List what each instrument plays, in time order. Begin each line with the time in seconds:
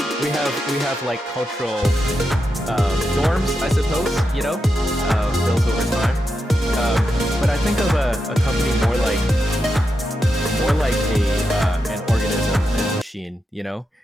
Already playing: analog synth pad C#3 A#3 F4 G#4, clean electric guitar A#3, riser
0.00 supersaw synth G#3 A#3 C#4 F4 A#4, clean electric guitar C#4 F4 G#4
0.11 snare, closed hi-hat, cabasa
0.22 snare, open hi-hat, cabasa
0.34 supersaw synth G#3 A#3 C#4 F4 C5, snare, closed hi-hat, cabasa
0.44 supersaw synth G#3 A#3 C#4 F4 A#4, clean electric guitar A#3 C#4 F4 G#4, snare, closed hi-hat, cabasa
0.57 snare, closed hi-hat, cabasa
0.69 snare, open hi-hat, cabasa
0.80 supersaw synth G#3 A#3 C#4 F4 C5, snare, closed hi-hat, cabasa
0.92 swell
1.50 high tom
1.62 mid tom
1.73 mid tom
1.85 detuned saw bass F1, analog synth pad C3 F3 G#3 F4, supersaw synth C4 F4 G#4, digital synth lead G#4, kick, closed hi-hat, crash, impact, cabasa
1.97 closed hi-hat, cabasa
2.08 open hi-hat, cabasa
2.20 detuned saw bass F1, supersaw synth C4 F4 A#4, digital synth lead A#4, closed hi-hat, cabasa
2.31 kick, clap, closed hi-hat, cabasa
2.43 closed hi-hat, cabasa
2.55 open hi-hat, cabasa
2.66 closed hi-hat, cabasa
2.78 detuned saw bass F1, supersaw synth C4 F4 G#4, digital synth lead G#4, kick, closed hi-hat, cabasa
2.89 detuned saw bass F1, supersaw synth C4 F4 G#4, digital synth lead G#4, closed hi-hat, cabasa
3.01 cross-stick, open hi-hat, cabasa
3.13 closed hi-hat, cabasa
3.24 kick, clap, closed hi-hat, cabasa
3.36 cross-stick, closed hi-hat, cabasa
3.48 detuned saw bass F1, supersaw synth C4 F4 G#4, digital synth lead G#4, open hi-hat, cabasa
3.59 closed hi-hat, cabasa
3.71 detuned saw bass F1, supersaw synth C4 F4 G#4, analog synth pad D#4, digital synth lead G#4, kick, closed hi-hat, cabasa
3.83 closed hi-hat, cabasa
3.94 open hi-hat, cabasa
4.06 detuned saw bass F1, supersaw synth C4 F4 A#4, digital synth lead A#4, cross-stick, clap, closed hi-hat, cabasa
4.17 kick, clap, closed hi-hat, cabasa
4.29 closed hi-hat, cabasa
4.41 cross-stick, open hi-hat, cabasa
4.52 closed hi-hat, cabasa
4.64 detuned saw bass F1, supersaw synth C4 F4 G#4, digital synth lead G#4, kick, closed hi-hat, cabasa
4.76 detuned saw bass F1, supersaw synth C4 F4 G#4, digital synth lead G#4, closed hi-hat, cabasa
4.87 open hi-hat, cabasa
4.99 closed hi-hat, cabasa
5.10 kick, clap, closed hi-hat, cabasa
5.22 closed hi-hat, cabasa
5.34 detuned saw bass F2, supersaw synth C4 F4 G#4, digital synth lead G#4, open hi-hat, cabasa
5.46 closed hi-hat, cabasa
5.57 detuned saw bass A#1, analog synth pad C#3 A#3 F4, supersaw synth G#3 A#3 C#4 F4 A#4, digital synth lead A#4, kick, closed hi-hat, cabasa
5.69 closed hi-hat, cabasa
5.80 open hi-hat, cabasa
5.92 detuned saw bass A#1, supersaw synth G#3 A#3 C#4 F4 C5, digital synth lead C5, closed hi-hat, cabasa
6.03 kick, clap, closed hi-hat, cabasa
6.15 closed hi-hat, cabasa
6.27 open hi-hat, cabasa
6.38 closed hi-hat, cabasa
6.50 detuned saw bass A#1, supersaw synth G#3 A#3 C#4 F4 A#4, digital synth lead A#4, kick, closed hi-hat, cabasa
6.61 detuned saw bass A#1, supersaw synth G#3 A#3 C#4 F4 A#4, digital synth lead A#4, closed hi-hat, cabasa
6.73 cross-stick, open hi-hat, cabasa
6.85 closed hi-hat, cabasa
6.96 kick, clap, closed hi-hat, cabasa
7.08 cross-stick, closed hi-hat, cabasa
7.20 detuned saw bass A#1, supersaw synth G#3 A#3 C#4 F4 A#4, digital synth lead A#4, open hi-hat, cabasa
7.32 closed hi-hat, cabasa
7.43 detuned saw bass A#1, supersaw synth G#3 A#3 C#4 F4 A#4, digital synth lead A#4, kick, closed hi-hat, cabasa
7.55 closed hi-hat, cabasa
7.66 open hi-hat, cabasa
7.78 detuned saw bass A#1, supersaw synth G#3 A#3 C#4 F4 C5, digital synth lead C5, cross-stick, clap, closed hi-hat, cabasa
7.89 kick, clap, closed hi-hat, cabasa
8.01 closed hi-hat, cabasa
8.13 cross-stick, open hi-hat, cabasa
8.25 closed hi-hat, cabasa
8.36 detuned saw bass A#1, supersaw synth G#3 A#3 C#4 F4 A#4, digital synth lead A#4, kick, closed hi-hat, cabasa
8.48 detuned saw bass A#1, supersaw synth G#3 A#3 C#4 F4 A#4, digital synth lead A#4, closed hi-hat, cabasa
8.59 open hi-hat, cabasa
8.71 closed hi-hat, cabasa
8.82 kick, clap, closed hi-hat, cabasa
8.94 detuned saw bass A#1, supersaw synth G#3 A#3 C#4 F4 C5, digital synth lead C5, closed hi-hat, cabasa
9.06 detuned saw bass A#1, supersaw synth G#3 A#3 C#4 F4 A#4, digital synth lead A#4, open hi-hat, cabasa
9.18 closed hi-hat, cabasa
9.29 detuned saw bass G#1, analog synth pad C3 D#4, supersaw synth A#3 C4 D#4 G#4 C5, digital synth lead C5, kick, closed hi-hat, cabasa
9.41 closed hi-hat, cabasa
9.52 open hi-hat, cabasa
9.64 detuned saw bass G#1, supersaw synth A#3 C4 D#4 G#4 D#5, digital synth lead D#5, closed hi-hat, cabasa
9.75 kick, clap, closed hi-hat, cabasa
9.87 closed hi-hat, cabasa
9.99 open hi-hat, cabasa
10.11 closed hi-hat, cabasa
10.22 detuned saw bass G#1, supersaw synth A#3 C4 D#4 G#4 C5, digital synth lead C5, kick, closed hi-hat, cabasa
10.34 detuned saw bass G#1, supersaw synth A#3 C4 D#4 G#4 C5, digital synth lead C5, closed hi-hat, cabasa
10.45 cross-stick, open hi-hat, cabasa
10.57 closed hi-hat, cabasa
10.68 kick, clap, closed hi-hat, cabasa
10.80 cross-stick, closed hi-hat, cabasa
10.92 detuned saw bass G#1, supersaw synth A#3 C4 D#4 G#4 C5, digital synth lead C5, open hi-hat, cabasa
11.04 closed hi-hat, cabasa
11.15 detuned saw bass G#1, supersaw synth A#3 C4 D#4 G#4 C5, digital synth lead C5, kick, closed hi-hat, cabasa
11.27 closed hi-hat, cabasa
11.38 open hi-hat, cabasa
11.50 detuned saw bass G#1, supersaw synth A#3 C4 D#4 G#4 D#5, digital synth lead D#5, cross-stick, clap, closed hi-hat, cabasa
11.61 kick, clap, closed hi-hat, cabasa
11.73 closed hi-hat, cabasa
11.85 cross-stick, open hi-hat, cabasa
11.97 closed hi-hat, cabasa
12.08 detuned saw bass G#1, supersaw synth A#3 C4 D#4 G#4 C5, digital synth lead C5, kick, closed hi-hat, cabasa
12.20 detuned saw bass G#1, supersaw synth A#3 C4 D#4 G#4 C5, digital synth lead C5, closed hi-hat, cabasa
12.31 open hi-hat, cabasa
12.43 closed hi-hat, cabasa
12.54 kick, clap, closed hi-hat, cabasa
12.66 closed hi-hat, cabasa
12.78 detuned saw bass G#2, supersaw synth A#3 C4 D#4 G#4 C5, digital synth lead C5, open hi-hat, cabasa
12.90 closed hi-hat, cabasa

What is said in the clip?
we have we have like cultural um, norms, I suppose, you know, uh, built over time. Um, but I think of a, a company more like more like a uh, an organism than a machine, you know.